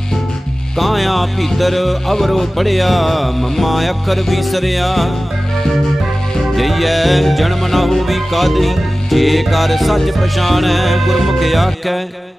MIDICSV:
0, 0, Header, 1, 5, 480
1, 0, Start_track
1, 0, Key_signature, -2, "minor"
1, 0, Tempo, 346220
1, 1599, Time_signature, 4, 2, 24, 8
1, 16286, End_track
2, 0, Start_track
2, 0, Title_t, "Accordion"
2, 0, Program_c, 0, 21
2, 7536, Note_on_c, 0, 73, 62
2, 7572, Note_off_c, 0, 73, 0
2, 7594, Note_on_c, 0, 70, 77
2, 7606, Note_on_c, 0, 74, 92
2, 7808, Note_off_c, 0, 70, 0
2, 7819, Note_off_c, 0, 74, 0
2, 7828, Note_on_c, 0, 70, 73
2, 7840, Note_on_c, 0, 74, 85
2, 8051, Note_off_c, 0, 70, 0
2, 8055, Note_off_c, 0, 74, 0
2, 8071, Note_on_c, 0, 70, 68
2, 8075, Note_on_c, 0, 74, 77
2, 8299, Note_off_c, 0, 70, 0
2, 8310, Note_off_c, 0, 74, 0
2, 8315, Note_on_c, 0, 67, 74
2, 8322, Note_on_c, 0, 72, 86
2, 8540, Note_off_c, 0, 67, 0
2, 8548, Note_off_c, 0, 72, 0
2, 8564, Note_on_c, 0, 67, 57
2, 8569, Note_on_c, 0, 72, 67
2, 8779, Note_off_c, 0, 67, 0
2, 8788, Note_off_c, 0, 72, 0
2, 8800, Note_on_c, 0, 67, 65
2, 8809, Note_on_c, 0, 72, 73
2, 9018, Note_off_c, 0, 67, 0
2, 9035, Note_on_c, 0, 58, 82
2, 9037, Note_off_c, 0, 72, 0
2, 9039, Note_on_c, 0, 67, 91
2, 9483, Note_off_c, 0, 58, 0
2, 9505, Note_off_c, 0, 67, 0
2, 9953, Note_on_c, 0, 78, 68
2, 9985, Note_off_c, 0, 78, 0
2, 10015, Note_on_c, 0, 79, 92
2, 10240, Note_off_c, 0, 79, 0
2, 10255, Note_on_c, 0, 77, 81
2, 10945, Note_off_c, 0, 77, 0
2, 10970, Note_on_c, 0, 82, 76
2, 11150, Note_on_c, 0, 83, 64
2, 11183, Note_off_c, 0, 83, 0
2, 11197, Note_off_c, 0, 82, 0
2, 11218, Note_on_c, 0, 84, 95
2, 11906, Note_off_c, 0, 84, 0
2, 11916, Note_on_c, 0, 82, 92
2, 12382, Note_off_c, 0, 82, 0
2, 12818, Note_on_c, 0, 81, 72
2, 12853, Note_off_c, 0, 81, 0
2, 12873, Note_on_c, 0, 82, 106
2, 13108, Note_off_c, 0, 82, 0
2, 13122, Note_on_c, 0, 77, 90
2, 13352, Note_off_c, 0, 77, 0
2, 13363, Note_on_c, 0, 79, 89
2, 13593, Note_off_c, 0, 79, 0
2, 13596, Note_on_c, 0, 77, 87
2, 13827, Note_on_c, 0, 74, 71
2, 13829, Note_off_c, 0, 77, 0
2, 14064, Note_off_c, 0, 74, 0
2, 14078, Note_on_c, 0, 75, 89
2, 14310, Note_off_c, 0, 75, 0
2, 14316, Note_on_c, 0, 74, 73
2, 14549, Note_off_c, 0, 74, 0
2, 14562, Note_on_c, 0, 70, 82
2, 14792, Note_off_c, 0, 70, 0
2, 14805, Note_on_c, 0, 72, 82
2, 15024, Note_off_c, 0, 72, 0
2, 15045, Note_on_c, 0, 72, 106
2, 15971, Note_off_c, 0, 72, 0
2, 16176, Note_on_c, 0, 78, 60
2, 16211, Note_off_c, 0, 78, 0
2, 16241, Note_on_c, 0, 79, 92
2, 16286, Note_off_c, 0, 79, 0
2, 16286, End_track
3, 0, Start_track
3, 0, Title_t, "Nylon-string guitar"
3, 0, Program_c, 1, 24
3, 155, Note_on_c, 1, 60, 75
3, 165, Note_on_c, 1, 65, 72
3, 165, Note_on_c, 1, 69, 84
3, 494, Note_off_c, 1, 60, 0
3, 495, Note_off_c, 1, 65, 0
3, 498, Note_off_c, 1, 69, 0
3, 1115, Note_on_c, 1, 60, 84
3, 1124, Note_on_c, 1, 65, 78
3, 1128, Note_on_c, 1, 69, 89
3, 1454, Note_off_c, 1, 60, 0
3, 1456, Note_off_c, 1, 65, 0
3, 1460, Note_off_c, 1, 69, 0
3, 2078, Note_on_c, 1, 60, 79
3, 2086, Note_on_c, 1, 65, 69
3, 2093, Note_on_c, 1, 69, 86
3, 2414, Note_off_c, 1, 60, 0
3, 2418, Note_off_c, 1, 65, 0
3, 2422, Note_off_c, 1, 69, 0
3, 3041, Note_on_c, 1, 60, 84
3, 3045, Note_on_c, 1, 65, 76
3, 3055, Note_on_c, 1, 69, 87
3, 3376, Note_off_c, 1, 60, 0
3, 3379, Note_off_c, 1, 65, 0
3, 3381, Note_off_c, 1, 69, 0
3, 3998, Note_on_c, 1, 60, 74
3, 4006, Note_on_c, 1, 65, 72
3, 4012, Note_on_c, 1, 69, 89
3, 4334, Note_off_c, 1, 60, 0
3, 4339, Note_off_c, 1, 65, 0
3, 4342, Note_off_c, 1, 69, 0
3, 4954, Note_on_c, 1, 60, 86
3, 4961, Note_on_c, 1, 65, 76
3, 4968, Note_on_c, 1, 69, 96
3, 5293, Note_off_c, 1, 60, 0
3, 5297, Note_off_c, 1, 65, 0
3, 5300, Note_off_c, 1, 69, 0
3, 5918, Note_on_c, 1, 60, 72
3, 5925, Note_on_c, 1, 65, 70
3, 5927, Note_on_c, 1, 67, 82
3, 6255, Note_off_c, 1, 60, 0
3, 6258, Note_off_c, 1, 65, 0
3, 6260, Note_off_c, 1, 67, 0
3, 6876, Note_on_c, 1, 60, 83
3, 6884, Note_on_c, 1, 65, 74
3, 6890, Note_on_c, 1, 69, 93
3, 7214, Note_off_c, 1, 60, 0
3, 7218, Note_off_c, 1, 65, 0
3, 7221, Note_off_c, 1, 69, 0
3, 7831, Note_on_c, 1, 62, 65
3, 7837, Note_on_c, 1, 67, 62
3, 7843, Note_on_c, 1, 70, 78
3, 8172, Note_off_c, 1, 62, 0
3, 8175, Note_off_c, 1, 67, 0
3, 8178, Note_off_c, 1, 70, 0
3, 8800, Note_on_c, 1, 62, 74
3, 8806, Note_on_c, 1, 67, 66
3, 8811, Note_on_c, 1, 72, 77
3, 9136, Note_off_c, 1, 62, 0
3, 9137, Note_off_c, 1, 67, 0
3, 9141, Note_off_c, 1, 72, 0
3, 9758, Note_on_c, 1, 62, 86
3, 9767, Note_on_c, 1, 67, 80
3, 9769, Note_on_c, 1, 70, 91
3, 10095, Note_off_c, 1, 62, 0
3, 10098, Note_off_c, 1, 67, 0
3, 10100, Note_off_c, 1, 70, 0
3, 10720, Note_on_c, 1, 62, 79
3, 10727, Note_on_c, 1, 67, 68
3, 10736, Note_on_c, 1, 72, 83
3, 11055, Note_off_c, 1, 62, 0
3, 11059, Note_off_c, 1, 67, 0
3, 11062, Note_off_c, 1, 72, 0
3, 11672, Note_on_c, 1, 63, 69
3, 11677, Note_on_c, 1, 67, 67
3, 11682, Note_on_c, 1, 70, 78
3, 12011, Note_off_c, 1, 63, 0
3, 12013, Note_off_c, 1, 67, 0
3, 12016, Note_off_c, 1, 70, 0
3, 12629, Note_on_c, 1, 63, 93
3, 12635, Note_on_c, 1, 67, 84
3, 12639, Note_on_c, 1, 70, 104
3, 12969, Note_off_c, 1, 63, 0
3, 12971, Note_off_c, 1, 67, 0
3, 12974, Note_off_c, 1, 70, 0
3, 13587, Note_on_c, 1, 63, 75
3, 13598, Note_on_c, 1, 67, 67
3, 13601, Note_on_c, 1, 70, 78
3, 13929, Note_off_c, 1, 63, 0
3, 13931, Note_off_c, 1, 67, 0
3, 13935, Note_off_c, 1, 70, 0
3, 14555, Note_on_c, 1, 63, 80
3, 14561, Note_on_c, 1, 67, 70
3, 14567, Note_on_c, 1, 72, 85
3, 14892, Note_off_c, 1, 63, 0
3, 14893, Note_off_c, 1, 67, 0
3, 14897, Note_off_c, 1, 72, 0
3, 15506, Note_on_c, 1, 60, 71
3, 15513, Note_on_c, 1, 65, 64
3, 15521, Note_on_c, 1, 69, 77
3, 15847, Note_off_c, 1, 60, 0
3, 15850, Note_off_c, 1, 65, 0
3, 15853, Note_off_c, 1, 69, 0
3, 16286, End_track
4, 0, Start_track
4, 0, Title_t, "Fingered electric bass"
4, 0, Program_c, 2, 33
4, 0, Note_on_c, 2, 31, 90
4, 446, Note_off_c, 2, 31, 0
4, 641, Note_on_c, 2, 36, 88
4, 1024, Note_off_c, 2, 36, 0
4, 1121, Note_on_c, 2, 33, 84
4, 1505, Note_off_c, 2, 33, 0
4, 1605, Note_on_c, 2, 31, 90
4, 2370, Note_off_c, 2, 31, 0
4, 2562, Note_on_c, 2, 36, 83
4, 2945, Note_off_c, 2, 36, 0
4, 3046, Note_on_c, 2, 33, 88
4, 3427, Note_off_c, 2, 33, 0
4, 3524, Note_on_c, 2, 31, 87
4, 4290, Note_off_c, 2, 31, 0
4, 4483, Note_on_c, 2, 36, 90
4, 4866, Note_off_c, 2, 36, 0
4, 4964, Note_on_c, 2, 33, 88
4, 5346, Note_off_c, 2, 33, 0
4, 5440, Note_on_c, 2, 31, 84
4, 6208, Note_off_c, 2, 31, 0
4, 6404, Note_on_c, 2, 36, 84
4, 6786, Note_off_c, 2, 36, 0
4, 6882, Note_on_c, 2, 33, 87
4, 7265, Note_off_c, 2, 33, 0
4, 7360, Note_on_c, 2, 31, 86
4, 7744, Note_off_c, 2, 31, 0
4, 7838, Note_on_c, 2, 38, 98
4, 8223, Note_off_c, 2, 38, 0
4, 8322, Note_on_c, 2, 31, 89
4, 8705, Note_off_c, 2, 31, 0
4, 8803, Note_on_c, 2, 34, 85
4, 9287, Note_off_c, 2, 34, 0
4, 9287, Note_on_c, 2, 31, 93
4, 9668, Note_off_c, 2, 31, 0
4, 9766, Note_on_c, 2, 38, 94
4, 10147, Note_off_c, 2, 38, 0
4, 10248, Note_on_c, 2, 31, 91
4, 10628, Note_off_c, 2, 31, 0
4, 10731, Note_on_c, 2, 34, 80
4, 11207, Note_off_c, 2, 34, 0
4, 11207, Note_on_c, 2, 31, 88
4, 11588, Note_off_c, 2, 31, 0
4, 11684, Note_on_c, 2, 34, 101
4, 12065, Note_off_c, 2, 34, 0
4, 12159, Note_on_c, 2, 31, 100
4, 12542, Note_off_c, 2, 31, 0
4, 12640, Note_on_c, 2, 31, 89
4, 13023, Note_off_c, 2, 31, 0
4, 13116, Note_on_c, 2, 31, 100
4, 13501, Note_off_c, 2, 31, 0
4, 13597, Note_on_c, 2, 34, 99
4, 13981, Note_off_c, 2, 34, 0
4, 14075, Note_on_c, 2, 31, 96
4, 14459, Note_off_c, 2, 31, 0
4, 14557, Note_on_c, 2, 33, 76
4, 14773, Note_off_c, 2, 33, 0
4, 14799, Note_on_c, 2, 31, 85
4, 15014, Note_off_c, 2, 31, 0
4, 15038, Note_on_c, 2, 31, 98
4, 15421, Note_off_c, 2, 31, 0
4, 15515, Note_on_c, 2, 36, 97
4, 15899, Note_off_c, 2, 36, 0
4, 15996, Note_on_c, 2, 31, 95
4, 16286, Note_off_c, 2, 31, 0
4, 16286, End_track
5, 0, Start_track
5, 0, Title_t, "Drums"
5, 160, Note_on_c, 9, 73, 68
5, 163, Note_on_c, 9, 63, 71
5, 298, Note_off_c, 9, 73, 0
5, 301, Note_off_c, 9, 63, 0
5, 396, Note_on_c, 9, 73, 68
5, 403, Note_on_c, 9, 63, 66
5, 534, Note_off_c, 9, 73, 0
5, 541, Note_off_c, 9, 63, 0
5, 639, Note_on_c, 9, 74, 64
5, 778, Note_off_c, 9, 74, 0
5, 1120, Note_on_c, 9, 63, 75
5, 1125, Note_on_c, 9, 73, 62
5, 1259, Note_off_c, 9, 63, 0
5, 1264, Note_off_c, 9, 73, 0
5, 1364, Note_on_c, 9, 73, 64
5, 1503, Note_off_c, 9, 73, 0
5, 1604, Note_on_c, 9, 74, 66
5, 1743, Note_off_c, 9, 74, 0
5, 2082, Note_on_c, 9, 63, 78
5, 2089, Note_on_c, 9, 73, 68
5, 2221, Note_off_c, 9, 63, 0
5, 2228, Note_off_c, 9, 73, 0
5, 2329, Note_on_c, 9, 73, 64
5, 2467, Note_off_c, 9, 73, 0
5, 2562, Note_on_c, 9, 74, 69
5, 2701, Note_off_c, 9, 74, 0
5, 3042, Note_on_c, 9, 73, 63
5, 3043, Note_on_c, 9, 63, 75
5, 3181, Note_off_c, 9, 73, 0
5, 3182, Note_off_c, 9, 63, 0
5, 3281, Note_on_c, 9, 73, 68
5, 3420, Note_off_c, 9, 73, 0
5, 3523, Note_on_c, 9, 74, 67
5, 3661, Note_off_c, 9, 74, 0
5, 4006, Note_on_c, 9, 73, 66
5, 4007, Note_on_c, 9, 63, 75
5, 4145, Note_off_c, 9, 63, 0
5, 4145, Note_off_c, 9, 73, 0
5, 4242, Note_on_c, 9, 63, 67
5, 4245, Note_on_c, 9, 73, 66
5, 4381, Note_off_c, 9, 63, 0
5, 4383, Note_off_c, 9, 73, 0
5, 4483, Note_on_c, 9, 74, 70
5, 4621, Note_off_c, 9, 74, 0
5, 4961, Note_on_c, 9, 73, 61
5, 4962, Note_on_c, 9, 63, 76
5, 5100, Note_off_c, 9, 73, 0
5, 5101, Note_off_c, 9, 63, 0
5, 5200, Note_on_c, 9, 73, 65
5, 5339, Note_off_c, 9, 73, 0
5, 5441, Note_on_c, 9, 74, 67
5, 5580, Note_off_c, 9, 74, 0
5, 5917, Note_on_c, 9, 63, 71
5, 5918, Note_on_c, 9, 73, 68
5, 6056, Note_off_c, 9, 63, 0
5, 6057, Note_off_c, 9, 73, 0
5, 6159, Note_on_c, 9, 73, 68
5, 6298, Note_off_c, 9, 73, 0
5, 6403, Note_on_c, 9, 74, 67
5, 6542, Note_off_c, 9, 74, 0
5, 6879, Note_on_c, 9, 73, 64
5, 6880, Note_on_c, 9, 63, 79
5, 7017, Note_off_c, 9, 73, 0
5, 7018, Note_off_c, 9, 63, 0
5, 7121, Note_on_c, 9, 73, 63
5, 7260, Note_off_c, 9, 73, 0
5, 7357, Note_on_c, 9, 56, 98
5, 7362, Note_on_c, 9, 74, 70
5, 7496, Note_off_c, 9, 56, 0
5, 7501, Note_off_c, 9, 74, 0
5, 7839, Note_on_c, 9, 63, 82
5, 7842, Note_on_c, 9, 73, 68
5, 7978, Note_off_c, 9, 63, 0
5, 7981, Note_off_c, 9, 73, 0
5, 8079, Note_on_c, 9, 63, 66
5, 8080, Note_on_c, 9, 73, 67
5, 8218, Note_off_c, 9, 63, 0
5, 8218, Note_off_c, 9, 73, 0
5, 8316, Note_on_c, 9, 64, 81
5, 8320, Note_on_c, 9, 56, 74
5, 8322, Note_on_c, 9, 74, 73
5, 8455, Note_off_c, 9, 64, 0
5, 8458, Note_off_c, 9, 56, 0
5, 8460, Note_off_c, 9, 74, 0
5, 8798, Note_on_c, 9, 63, 81
5, 8798, Note_on_c, 9, 66, 71
5, 8802, Note_on_c, 9, 73, 66
5, 8937, Note_off_c, 9, 63, 0
5, 8937, Note_off_c, 9, 66, 0
5, 8941, Note_off_c, 9, 73, 0
5, 9044, Note_on_c, 9, 73, 67
5, 9183, Note_off_c, 9, 73, 0
5, 9281, Note_on_c, 9, 56, 96
5, 9282, Note_on_c, 9, 64, 68
5, 9286, Note_on_c, 9, 74, 71
5, 9419, Note_off_c, 9, 56, 0
5, 9420, Note_off_c, 9, 64, 0
5, 9425, Note_off_c, 9, 74, 0
5, 9759, Note_on_c, 9, 63, 74
5, 9761, Note_on_c, 9, 73, 65
5, 9898, Note_off_c, 9, 63, 0
5, 9899, Note_off_c, 9, 73, 0
5, 9998, Note_on_c, 9, 63, 69
5, 10003, Note_on_c, 9, 73, 67
5, 10137, Note_off_c, 9, 63, 0
5, 10142, Note_off_c, 9, 73, 0
5, 10236, Note_on_c, 9, 56, 77
5, 10236, Note_on_c, 9, 64, 81
5, 10244, Note_on_c, 9, 74, 74
5, 10375, Note_off_c, 9, 56, 0
5, 10375, Note_off_c, 9, 64, 0
5, 10383, Note_off_c, 9, 74, 0
5, 10716, Note_on_c, 9, 63, 82
5, 10720, Note_on_c, 9, 66, 69
5, 10722, Note_on_c, 9, 73, 68
5, 10855, Note_off_c, 9, 63, 0
5, 10858, Note_off_c, 9, 66, 0
5, 10860, Note_off_c, 9, 73, 0
5, 10960, Note_on_c, 9, 73, 68
5, 11099, Note_off_c, 9, 73, 0
5, 11194, Note_on_c, 9, 64, 70
5, 11199, Note_on_c, 9, 56, 104
5, 11202, Note_on_c, 9, 74, 72
5, 11333, Note_off_c, 9, 64, 0
5, 11337, Note_off_c, 9, 56, 0
5, 11341, Note_off_c, 9, 74, 0
5, 11675, Note_on_c, 9, 63, 85
5, 11680, Note_on_c, 9, 73, 75
5, 11813, Note_off_c, 9, 63, 0
5, 11818, Note_off_c, 9, 73, 0
5, 11913, Note_on_c, 9, 63, 68
5, 11918, Note_on_c, 9, 73, 65
5, 12052, Note_off_c, 9, 63, 0
5, 12057, Note_off_c, 9, 73, 0
5, 12152, Note_on_c, 9, 64, 79
5, 12153, Note_on_c, 9, 74, 74
5, 12156, Note_on_c, 9, 56, 75
5, 12291, Note_off_c, 9, 64, 0
5, 12292, Note_off_c, 9, 74, 0
5, 12294, Note_off_c, 9, 56, 0
5, 12634, Note_on_c, 9, 63, 82
5, 12638, Note_on_c, 9, 73, 66
5, 12773, Note_off_c, 9, 63, 0
5, 12776, Note_off_c, 9, 73, 0
5, 12874, Note_on_c, 9, 73, 67
5, 13013, Note_off_c, 9, 73, 0
5, 13114, Note_on_c, 9, 56, 96
5, 13114, Note_on_c, 9, 74, 75
5, 13115, Note_on_c, 9, 64, 70
5, 13252, Note_off_c, 9, 74, 0
5, 13253, Note_off_c, 9, 56, 0
5, 13254, Note_off_c, 9, 64, 0
5, 13592, Note_on_c, 9, 73, 71
5, 13595, Note_on_c, 9, 63, 82
5, 13731, Note_off_c, 9, 73, 0
5, 13734, Note_off_c, 9, 63, 0
5, 13832, Note_on_c, 9, 73, 70
5, 13835, Note_on_c, 9, 63, 72
5, 13971, Note_off_c, 9, 73, 0
5, 13974, Note_off_c, 9, 63, 0
5, 14072, Note_on_c, 9, 56, 77
5, 14073, Note_on_c, 9, 74, 76
5, 14077, Note_on_c, 9, 64, 83
5, 14210, Note_off_c, 9, 56, 0
5, 14212, Note_off_c, 9, 74, 0
5, 14215, Note_off_c, 9, 64, 0
5, 14552, Note_on_c, 9, 63, 80
5, 14552, Note_on_c, 9, 64, 67
5, 14554, Note_on_c, 9, 73, 64
5, 14690, Note_off_c, 9, 63, 0
5, 14690, Note_off_c, 9, 64, 0
5, 14692, Note_off_c, 9, 73, 0
5, 14792, Note_on_c, 9, 73, 73
5, 14931, Note_off_c, 9, 73, 0
5, 15032, Note_on_c, 9, 74, 74
5, 15035, Note_on_c, 9, 56, 100
5, 15171, Note_off_c, 9, 74, 0
5, 15174, Note_off_c, 9, 56, 0
5, 15511, Note_on_c, 9, 73, 71
5, 15513, Note_on_c, 9, 63, 81
5, 15650, Note_off_c, 9, 73, 0
5, 15652, Note_off_c, 9, 63, 0
5, 15751, Note_on_c, 9, 73, 70
5, 15890, Note_off_c, 9, 73, 0
5, 15992, Note_on_c, 9, 74, 70
5, 15997, Note_on_c, 9, 56, 78
5, 15997, Note_on_c, 9, 64, 87
5, 16131, Note_off_c, 9, 74, 0
5, 16135, Note_off_c, 9, 56, 0
5, 16135, Note_off_c, 9, 64, 0
5, 16286, End_track
0, 0, End_of_file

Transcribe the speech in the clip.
ਕਾਇਆ ਭੀਤਰ ਅਵਰੋ ਪੜਿਆ, ਮੰਮਾ ਅੱਖਰ ਵਿਸਰਿਆ। ਜਈਐ ਜਨਮ ਨਾ ਹੋਵੀ ਕਾਦਈ ਜੇ ਕਰ ਸੱਚ ਪਛਾਣੈ, ਗੁਰਮੁਖ ਆਖੈ,